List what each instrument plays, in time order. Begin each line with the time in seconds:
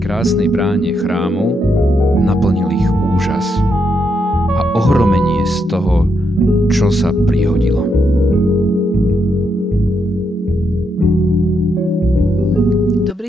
Already playing: fingered electric bass F#1, tine electric piano E3 G3 D4 F#4
0.22 fingered electric bass G#1, tine electric piano F#3 A#3 B3 G#4
1.00 tine electric piano C#4 A#4
1.23 tine electric piano D#4 B4
1.39 tine electric piano F4 C#5
1.61 fingered electric bass G#1, tine electric piano F#4 D#5
1.77 fingered electric bass C#2, tine electric piano G#4 F5
2.00 tine electric piano A#4 F#5
2.13 tine electric piano F#3 A3 E4 G#5
2.17 fingered electric bass F#1
2.56 muted trumpet A4
2.79 fingered electric bass A1
2.94 fingered electric bass F#1
3.56 fingered electric bass G#1
3.71 fingered electric bass F#1, muted trumpet G#4
4.33 fingered electric bass E1
4.48 muted trumpet C#5
4.83 fingered electric bass E1, tine electric piano E3 G3 D4, muted trumpet B4
4.88 tine electric piano F#4
5.87 fingered electric bass B1
6.02 fingered electric bass F#1
6.37 fingered electric bass G#1, tine electric piano F#3 A#3 B3 F#4
6.47 tine electric piano G#4
7.16 fingered electric bass G#1, tine electric piano B3 G#4
7.38 tine electric piano D#4 B4
7.54 fingered electric bass A#1, tine electric piano C#4 A#4
7.77 tine electric piano F4 C#5
7.92 fingered electric bass C#2, tine electric piano D#4 B4
8.16 tine electric piano C#4 A#4
8.29 fingered electric bass F#1, tine electric piano F#3 A3 E4 G#4
8.94 fingered electric bass A1
9.09 fingered electric bass F#1
9.71 fingered electric bass G#1
9.86 fingered electric bass F#1
10.48 fingered electric bass E1
10.98 tine electric piano E3 G3 D4
11.02 fingered electric bass E1, tine electric piano F#4
11.77 tine electric piano E4 C#5
12.02 fingered electric bass B1
12.15 fingered electric bass F#1, tine electric piano D4 B4
12.38 tine electric piano B3 G4
12.52 tine electric piano F#3 A#3 B3
12.56 fingered electric bass G#1, tine electric piano G#4